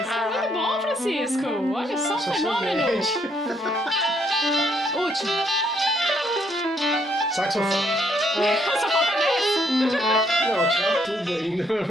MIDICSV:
0, 0, Header, 1, 2, 480
1, 0, Start_track
1, 0, Key_signature, -1, "minor"
1, 0, Tempo, 606673
1, 63, Time_signature, 6, 3, 24, 8
1, 1503, Tempo, 564972
1, 3423, Tempo, 522193
1, 5343, Tempo, 547445
1, 6303, Tempo, 515907
1, 7743, Tempo, 539084
1, 9667, End_track
2, 0, Start_track
2, 0, Title_t, "Violin"
2, 0, Program_c, 0, 40
2, 69, Note_on_c, 0, 57, 53
2, 773, Note_off_c, 0, 57, 0
2, 786, Note_on_c, 0, 59, 42
2, 903, Note_off_c, 0, 59, 0
2, 915, Note_on_c, 0, 62, 40
2, 1020, Note_on_c, 0, 60, 35
2, 1029, Note_off_c, 0, 62, 0
2, 1143, Note_off_c, 0, 60, 0
2, 1154, Note_on_c, 0, 62, 38
2, 1267, Note_on_c, 0, 60, 37
2, 1271, Note_off_c, 0, 62, 0
2, 1385, Note_on_c, 0, 59, 41
2, 1386, Note_off_c, 0, 60, 0
2, 1498, Note_off_c, 0, 59, 0
2, 1507, Note_on_c, 0, 62, 59
2, 1622, Note_off_c, 0, 62, 0
2, 1627, Note_on_c, 0, 77, 49
2, 1744, Note_off_c, 0, 77, 0
2, 1757, Note_on_c, 0, 79, 49
2, 1866, Note_off_c, 0, 79, 0
2, 1884, Note_on_c, 0, 81, 49
2, 1991, Note_off_c, 0, 81, 0
2, 2002, Note_on_c, 0, 77, 51
2, 2107, Note_off_c, 0, 77, 0
2, 2123, Note_on_c, 0, 79, 47
2, 2218, Note_on_c, 0, 76, 53
2, 2228, Note_off_c, 0, 79, 0
2, 2329, Note_on_c, 0, 72, 49
2, 2332, Note_off_c, 0, 76, 0
2, 2444, Note_on_c, 0, 69, 47
2, 2449, Note_off_c, 0, 72, 0
2, 2566, Note_off_c, 0, 69, 0
2, 2570, Note_on_c, 0, 65, 43
2, 2694, Note_off_c, 0, 65, 0
2, 2708, Note_on_c, 0, 62, 43
2, 2824, Note_off_c, 0, 62, 0
2, 2829, Note_on_c, 0, 58, 43
2, 2948, Note_on_c, 0, 57, 59
2, 2950, Note_off_c, 0, 58, 0
2, 3068, Note_off_c, 0, 57, 0
2, 3073, Note_on_c, 0, 79, 47
2, 3191, Note_off_c, 0, 79, 0
2, 3196, Note_on_c, 0, 81, 53
2, 3307, Note_off_c, 0, 81, 0
2, 3329, Note_on_c, 0, 82, 54
2, 3434, Note_off_c, 0, 82, 0
2, 3448, Note_on_c, 0, 79, 51
2, 3557, Note_off_c, 0, 79, 0
2, 3571, Note_on_c, 0, 81, 50
2, 3679, Note_on_c, 0, 62, 56
2, 3682, Note_off_c, 0, 81, 0
2, 3794, Note_off_c, 0, 62, 0
2, 3811, Note_on_c, 0, 77, 46
2, 3921, Note_off_c, 0, 77, 0
2, 3928, Note_on_c, 0, 79, 48
2, 4036, Note_off_c, 0, 79, 0
2, 4057, Note_on_c, 0, 81, 51
2, 4162, Note_off_c, 0, 81, 0
2, 4179, Note_on_c, 0, 77, 48
2, 4280, Note_off_c, 0, 77, 0
2, 4289, Note_on_c, 0, 79, 54
2, 4397, Note_off_c, 0, 79, 0
2, 4400, Note_on_c, 0, 67, 60
2, 4510, Note_off_c, 0, 67, 0
2, 4541, Note_on_c, 0, 79, 51
2, 4643, Note_off_c, 0, 79, 0
2, 4650, Note_on_c, 0, 81, 52
2, 4755, Note_off_c, 0, 81, 0
2, 4776, Note_on_c, 0, 82, 54
2, 4879, Note_off_c, 0, 82, 0
2, 4887, Note_on_c, 0, 79, 56
2, 4991, Note_off_c, 0, 79, 0
2, 4992, Note_on_c, 0, 81, 52
2, 5093, Note_on_c, 0, 77, 62
2, 5106, Note_off_c, 0, 81, 0
2, 5200, Note_on_c, 0, 74, 53
2, 5214, Note_off_c, 0, 77, 0
2, 5332, Note_off_c, 0, 74, 0
2, 5334, Note_on_c, 0, 70, 54
2, 5439, Note_on_c, 0, 67, 51
2, 5454, Note_off_c, 0, 70, 0
2, 5572, Note_on_c, 0, 65, 50
2, 5573, Note_off_c, 0, 67, 0
2, 5684, Note_on_c, 0, 64, 52
2, 5700, Note_off_c, 0, 65, 0
2, 5820, Note_off_c, 0, 64, 0
2, 5822, Note_on_c, 0, 62, 67
2, 5938, Note_on_c, 0, 78, 57
2, 5947, Note_off_c, 0, 62, 0
2, 6061, Note_on_c, 0, 79, 58
2, 6064, Note_off_c, 0, 78, 0
2, 6179, Note_on_c, 0, 81, 54
2, 6180, Note_off_c, 0, 79, 0
2, 6289, Note_on_c, 0, 78, 59
2, 6297, Note_off_c, 0, 81, 0
2, 6398, Note_on_c, 0, 79, 60
2, 6412, Note_off_c, 0, 78, 0
2, 6518, Note_on_c, 0, 55, 60
2, 6529, Note_off_c, 0, 79, 0
2, 6647, Note_off_c, 0, 55, 0
2, 6647, Note_on_c, 0, 74, 53
2, 6768, Note_on_c, 0, 76, 60
2, 6773, Note_off_c, 0, 74, 0
2, 6891, Note_off_c, 0, 76, 0
2, 6898, Note_on_c, 0, 77, 59
2, 7018, Note_off_c, 0, 77, 0
2, 7019, Note_on_c, 0, 74, 58
2, 7133, Note_on_c, 0, 76, 57
2, 7136, Note_off_c, 0, 74, 0
2, 7253, Note_on_c, 0, 56, 76
2, 7255, Note_off_c, 0, 76, 0
2, 7362, Note_on_c, 0, 76, 58
2, 7373, Note_off_c, 0, 56, 0
2, 7482, Note_on_c, 0, 77, 63
2, 7490, Note_off_c, 0, 76, 0
2, 7609, Note_off_c, 0, 77, 0
2, 7614, Note_on_c, 0, 80, 64
2, 7739, Note_off_c, 0, 80, 0
2, 7750, Note_on_c, 0, 76, 67
2, 7854, Note_on_c, 0, 77, 62
2, 7862, Note_off_c, 0, 76, 0
2, 7970, Note_on_c, 0, 74, 69
2, 7975, Note_off_c, 0, 77, 0
2, 8090, Note_off_c, 0, 74, 0
2, 8100, Note_on_c, 0, 71, 61
2, 8210, Note_on_c, 0, 68, 58
2, 8218, Note_off_c, 0, 71, 0
2, 8332, Note_off_c, 0, 68, 0
2, 8339, Note_on_c, 0, 64, 60
2, 8458, Note_on_c, 0, 60, 55
2, 8463, Note_off_c, 0, 64, 0
2, 8583, Note_off_c, 0, 60, 0
2, 8606, Note_on_c, 0, 59, 54
2, 8723, Note_off_c, 0, 59, 0
2, 8734, Note_on_c, 0, 57, 73
2, 8846, Note_off_c, 0, 57, 0
2, 8860, Note_on_c, 0, 76, 65
2, 8970, Note_off_c, 0, 76, 0
2, 8988, Note_on_c, 0, 77, 63
2, 9091, Note_off_c, 0, 77, 0
2, 9106, Note_on_c, 0, 79, 66
2, 9209, Note_off_c, 0, 79, 0
2, 9236, Note_on_c, 0, 76, 65
2, 9330, Note_off_c, 0, 76, 0
2, 9357, Note_on_c, 0, 77, 67
2, 9451, Note_off_c, 0, 77, 0
2, 9463, Note_on_c, 0, 74, 64
2, 9561, Note_off_c, 0, 74, 0
2, 9585, Note_on_c, 0, 71, 58
2, 9667, Note_off_c, 0, 71, 0
2, 9667, End_track
0, 0, End_of_file